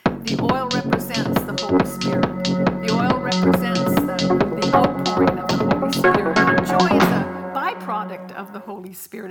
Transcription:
0.06 synth drone F#3, kick
0.27 fm bass F#1, open hi-hat
0.39 fm bass F#1, mid tom
0.49 kick
0.71 fm bass F#1, open hi-hat
0.82 fm bass F#1
0.93 kick
1.14 fm bass F#1, open hi-hat
1.26 fm bass F#1, mid tom
1.36 kick
1.47 fm bass F#1
1.58 open hi-hat
1.69 fm bass F#2, mid tom
1.80 kick
2.01 fm bass F#1, open hi-hat
2.13 fm bass F#1, mid tom
2.23 kick
2.45 fm bass F#1, open hi-hat
2.56 fm bass F#1
2.67 kick
2.88 fm bass F#1, open hi-hat
3.00 fm bass F#1, mid tom
3.10 kick
3.21 fm bass F#1
3.32 open hi-hat
3.43 fm bass F#2, mid tom
3.54 synth arpeggio sound F#3, kick
3.75 fm bass F#1, synth arpeggio sound F#3, open hi-hat
3.86 fm bass F#1, synth arpeggio sound A3, mid tom
3.97 synth arpeggio sound D4, kick
4.08 synth arpeggio sound C#4
4.19 fm bass F#1, open hi-hat
4.30 fm bass F#1, synth stab C#4 F#4 C#5, synth arpeggio sound F#4
4.41 synth arpeggio sound G#3, kick
4.52 synth arpeggio sound E3
4.62 fm bass F#1, synth arpeggio sound F#3, open hi-hat
4.73 fm bass F#1, synth stab C#4 F#4 C#5, mid tom
4.84 synth arpeggio sound D4, kick
4.95 fm bass F#1, synth arpeggio sound C#4
5.06 synth arpeggio sound F#3, open hi-hat
5.17 fm bass F#2, synth arpeggio sound F#3, mid tom
5.27 synth arpeggio sound F#3, kick
5.49 fm bass F#1, synth arpeggio sound F#3, kick, open hi-hat
5.60 fm bass F#1, synth arpeggio sound A3, mid tom
5.71 synth arpeggio sound D4, kick
5.82 synth arpeggio sound C#4
5.93 fm bass F#1, open hi-hat
6.04 fm bass F#1, synth stab C#4 F#4 C#5, synth arpeggio sound F#4
6.14 synth arpeggio sound G#3, kick
6.26 synth arpeggio sound E3
6.36 fm bass F#1, synth arpeggio sound A3, synth stab C#4 F#4 C#5, open hi-hat
6.47 fm bass F#1, synth stab C#4 F#4 C#5, mid tom
6.58 synth arpeggio sound F#3, kick
6.69 fm bass F#1, synth arpeggio sound F#3, synth stab C#4 F#4 C#5
6.80 synth arpeggio sound F#3, open hi-hat
6.91 fm bass F#2, synth arpeggio sound G#3, mid tom
7.01 fm bass F#1, synth arpeggio sound F#3, synth stab C#4 F#4 C#5, snare, clap, floor tom

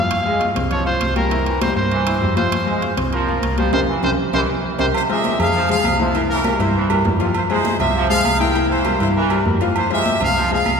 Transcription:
Already playing: fingered electric bass F2, upright piano F3 F4 F5, trumpet F5
0.11 high conga, high timbale
0.25 upright piano G#3 G#4 G#5, trombone section G#3, high conga
0.40 upright piano F4 F5 F6, high conga, high timbale
0.55 fingered electric bass C2, upright piano C4 C5 C6, high conga, low conga, high timbale
0.71 trombone section F3, trumpet C#5, high conga, low conga, high timbale
0.86 upright piano F4 F5 F6, trumpet C5, high conga
1.01 fingered electric bass C2, high conga, high timbale
1.16 trombone section F3, upright piano G3 G4 G5, trumpet A#4, high conga, high timbale
1.30 upright piano E3 E4 E5, high conga, high timbale
1.46 trombone section E3, high conga, high timbale
1.61 upright piano G3 G4 G5, trumpet C5, high conga, high timbale
1.76 fingered electric bass G2, upright piano A#3 A#4 A#5, trumpet C5, high conga
1.91 trombone section E3, high conga, high timbale
2.06 upright piano E4 E5 E6, high conga, high timbale
2.21 fingered electric bass F2, upright piano G3 G4 G5, high conga
2.36 trombone section C3, upright piano F3 F4 F5, trumpet C5, high conga, high timbale
2.52 high conga, high timbale
2.66 upright piano G#3 G#4 G#5, trombone section G#3, high conga
2.82 upright piano F4 F5 F6, high conga, high timbale
2.97 fingered electric bass C2, upright piano C4 C5 C6, high conga, low conga, high timbale
3.12 trombone section F3, trumpet A#4, high conga, high timbale
3.28 upright piano F4 F5 F6, high conga
3.42 fingered electric bass C2, high conga, high timbale
3.58 trombone section F3, upright piano G3 G4 G5, trumpet C5, high conga, high timbale
3.72 fingered electric bass C2, upright piano G4 A#4 C5, trumpet C5, low conga, high timbale
3.88 trombone section E3
4.03 fingered electric bass C2, upright piano G4 A#4 C5, trumpet C5, low conga, high timbale
4.33 fingered electric bass C2, trombone section E3, upright piano G4 A#4 C5, trumpet C5, low conga, high timbale
4.78 fingered electric bass C2, trombone section C3, upright piano G4 A#4 C5, trumpet C5, low conga, high timbale
4.94 trumpet section F4 C5, high conga, low agogo
5.09 trombone section G#3, upright piano G#3 F4 C5, trumpet section G4 E5, high conga, low agogo
5.24 high conga, low agogo
5.39 fingered electric bass F2, upright piano G#3 G#4 C5, trumpet section G#4 F5, high conga, low conga, low agogo
5.54 trombone section F3, high conga, low conga
5.69 upright piano G#3 G#4 C5, trumpet section G#4 F5, high conga
5.84 fingered electric bass C2, high conga, low agogo
5.99 upright piano E3 E4 E5, trombone section F3, high conga
6.14 upright piano E3 E4 E5, trumpet section E4 A#4, high conga, low agogo
6.29 trombone section E3, trumpet section C#4 A#4, high conga
6.44 upright piano G3 G4 A#4, high conga, low agogo
6.59 fingered electric bass G2, upright piano E3 E4 E5, trumpet section E4 C5, high conga, low agogo
6.74 trombone section E3, high conga
6.90 upright piano G3 G4 A#4, high conga, low agogo
7.04 fingered electric bass F2, high conga, low timbale
7.20 trombone section C3, upright piano F3 F4 F5, low agogo
7.35 trumpet section F4 C5, high conga, low agogo
7.49 upright piano G#3 G#4 C5, trombone section G#3, trumpet section E4 C5, high conga, low agogo
7.65 high conga, low agogo
7.79 fingered electric bass C2, upright piano G#3 F4 C5, trumpet section G4 E5, high conga, low conga, low agogo
7.94 trombone section F3, high conga
8.09 upright piano G#3 G#4 C5, trumpet section G#4 F5, high conga
8.24 fingered electric bass C2, high conga, low agogo
8.39 upright piano E3 E4 E5, trombone section F3, trumpet section A#4 G5, high conga
8.55 upright piano E3 E4 E5, high conga, low agogo
8.70 trombone section E3, trumpet section E4 C5, high conga
8.85 upright piano G3 G4 A#4, high conga, low agogo
8.99 fingered electric bass G2, upright piano E3 E4 E5, trumpet section E4 C5, high conga, low agogo
9.15 trombone section E3, trumpet section E4 A#4, high conga
9.30 upright piano G3 G4 A#4, high conga, low agogo
9.45 fingered electric bass F2, high conga
9.61 trombone section C3, upright piano F3 F4 F5, low agogo
9.76 trumpet section F4 C5, low agogo
9.90 upright piano G#3 F4 C5, trombone section G#3, trumpet section G4 E5, high conga, low agogo
10.06 high conga, low agogo
10.21 fingered electric bass C2, upright piano G#3 G#4 C5, trumpet section G#4 F5, high conga, low conga, low agogo
10.36 trombone section F3, high conga
10.51 upright piano G#3 G#4 C5, trumpet section G#4 F5, high conga
10.65 fingered electric bass C2, high conga, low agogo

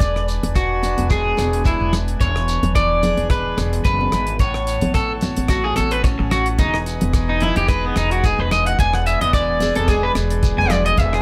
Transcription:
Already playing: steel-string acoustic guitar E3 G#3 G#4, accordion B4 G#5, clean electric guitar D5
0.00 upright bass E1, accordion D4, muted steel-string acoustic guitar stroke, kick, closed hi-hat, shekere
0.16 cross-stick
0.28 closed hi-hat, shekere
0.43 upright bass E1, closed hi-hat, high conga, low conga
0.55 clean electric guitar F#4, kick, cross-stick, closed hi-hat, shekere
0.83 steel-string acoustic guitar D4, closed hi-hat, high conga, shekere
0.98 upright bass E1, closed hi-hat, high conga
1.10 steel-string acoustic guitar G#3, clean electric guitar G#4, kick, cross-stick, closed hi-hat, shekere
1.37 upright bass E1, steel-string acoustic guitar B2, cross-stick, closed hi-hat, high conga, shekere
1.53 closed hi-hat
1.65 steel-string acoustic guitar D4, clean electric guitar E4, kick, closed hi-hat, shekere
1.81 upright bass E1
1.93 cross-stick, closed hi-hat, low conga, shekere
2.08 closed hi-hat
2.20 upright bass E1, steel-string acoustic guitar E2, clean electric guitar C#5, kick, closed hi-hat, shekere
2.36 cross-stick
2.48 closed hi-hat, shekere
2.63 upright bass E1, closed hi-hat, high conga, low conga
2.75 steel-string acoustic guitar E3, clean electric guitar D5, kick, cross-stick, closed hi-hat, shekere
3.03 steel-string acoustic guitar G#4, closed hi-hat, high conga, low conga, shekere
3.17 upright bass E1, closed hi-hat, high conga
3.30 steel-string acoustic guitar G#3, clean electric guitar B4, kick, cross-stick, closed hi-hat, shekere
3.58 upright bass E1, steel-string acoustic guitar B2, cross-stick, closed hi-hat, high conga, shekere
3.73 closed hi-hat
3.85 upright bass F#1, steel-string acoustic guitar F#2, clean electric guitar B4, kick, closed hi-hat, shekere
4.01 high conga
4.12 upright bass G#1, steel-string acoustic guitar G#2, cross-stick, closed hi-hat, low conga, shekere
4.27 closed hi-hat
4.39 upright bass A1, steel-string acoustic guitar A2, clean electric guitar C#5, accordion C#5 F#5 A5, kick, closed hi-hat, shekere
4.54 cross-stick
4.67 closed hi-hat, shekere
4.81 upright bass A1, closed hi-hat, high conga, low conga
4.94 steel-string acoustic guitar E3, clean electric guitar A4, kick, cross-stick, closed hi-hat, shekere
5.21 steel-string acoustic guitar F#4, closed hi-hat, high conga, low conga, shekere
5.37 upright bass A1, closed hi-hat, high conga
5.48 steel-string acoustic guitar A3, clean electric guitar F#4, kick, cross-stick, closed hi-hat, shekere
5.64 clean electric guitar G#4
5.76 upright bass A1, clean electric guitar A4, muted steel-string acoustic guitar stroke, cross-stick, closed hi-hat, high conga, shekere
5.91 clean electric guitar B4, closed hi-hat
6.04 steel-string acoustic guitar C#4, muted clean electric guitar stroke, kick, closed hi-hat, shekere
6.19 upright bass A1, muted clean electric guitar stroke
6.31 clean electric guitar F#4, cross-stick, closed hi-hat, low conga, shekere
6.46 closed hi-hat
6.59 upright bass E1, steel-string acoustic guitar E2, clean electric guitar D#4, accordion B4 D#5 G#5, kick, closed hi-hat, shekere
6.74 cross-stick
6.86 closed hi-hat, shekere
7.01 upright bass E1, closed hi-hat, high conga, low conga
7.13 steel-string acoustic guitar E3, kick, cross-stick, closed hi-hat, shekere
7.29 clean electric guitar D#4
7.40 steel-string acoustic guitar D#4, clean electric guitar E4, closed hi-hat, high conga, low conga
7.56 upright bass E1, clean electric guitar G4, closed hi-hat, high conga
7.68 steel-string acoustic guitar G#3, clean electric guitar B4, kick, cross-stick, closed hi-hat, shekere
7.85 clean electric guitar B3
7.96 upright bass E1, clean electric guitar D#4, muted steel-string acoustic guitar stroke, cross-stick, closed hi-hat, high conga, shekere
8.11 clean electric guitar F#4, closed hi-hat
8.24 steel-string acoustic guitar D#4, clean electric guitar G#4, kick, closed hi-hat, shekere
8.39 upright bass E1, clean electric guitar B4
8.51 clean electric guitar D#5, cross-stick, closed hi-hat, low conga, shekere
8.66 clean electric guitar F#5, closed hi-hat
8.78 upright bass E1, steel-string acoustic guitar E2, accordion D5, clean electric guitar G#5, kick, closed hi-hat, shekere
8.94 clean electric guitar F#5, cross-stick
9.06 clean electric guitar E5, closed hi-hat, shekere
9.21 upright bass E1, clean electric guitar D#5, closed hi-hat, high conga, low conga
9.33 steel-string acoustic guitar E3, clean electric guitar D5, kick, cross-stick, closed hi-hat, shekere
9.60 steel-string acoustic guitar G#4, closed hi-hat, high conga, low conga, shekere
9.75 upright bass E1, clean electric guitar A4, closed hi-hat, high conga
9.88 steel-string acoustic guitar G#3, clean electric guitar G#4, kick, cross-stick, closed hi-hat, shekere
10.03 clean electric guitar B4
10.15 upright bass E1, steel-string acoustic guitar B2, cross-stick, closed hi-hat, high conga, shekere
10.31 closed hi-hat
10.43 muted steel-string acoustic guitar stroke, kick, closed hi-hat, shekere
10.58 upright bass E1, steel-string acoustic guitar D4, clean electric guitar G#5
10.70 clean electric guitar D5, cross-stick, closed hi-hat, low conga, shekere
10.86 clean electric guitar D#5, closed hi-hat
10.97 upright bass E1, steel-string acoustic guitar E2, clean electric guitar E5, kick, closed hi-hat, shekere
11.13 clean electric guitar G#4, cross-stick

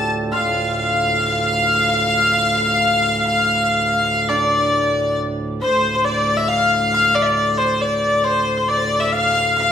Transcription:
Already playing: harmonium D2 A2, hammered dulcimer C4 D4 F4 G4 A4, hurdy-gurdy A5
0.32 harmonium D2 A2, hammered dulcimer F4, hurdy-gurdy F5, fiddle F5
4.29 hammered dulcimer D4, hurdy-gurdy D5, fiddle D5
5.61 harmonium D2 A2, fiddle C5, hurdy-gurdy C5
5.94 hurdy-gurdy C5, fiddle C5
6.04 hurdy-gurdy D5, fiddle D5
6.37 hurdy-gurdy E5, fiddle E5
6.48 hurdy-gurdy F5, fiddle F5
6.94 hurdy-gurdy F5, fiddle F5
7.15 hurdy-gurdy D5, fiddle D5
7.22 fiddle D5 E5
7.38 fiddle D5
7.57 hurdy-gurdy C5
7.62 fiddle C5
7.81 hurdy-gurdy D5, fiddle D5
8.24 hurdy-gurdy C5, fiddle C5
8.57 hurdy-gurdy C5
8.68 hurdy-gurdy D5, fiddle D5
8.77 fiddle C5
8.84 fiddle D5
9.00 hurdy-gurdy E5
9.12 hurdy-gurdy F5, fiddle F5
9.56 hurdy-gurdy F5, fiddle F5

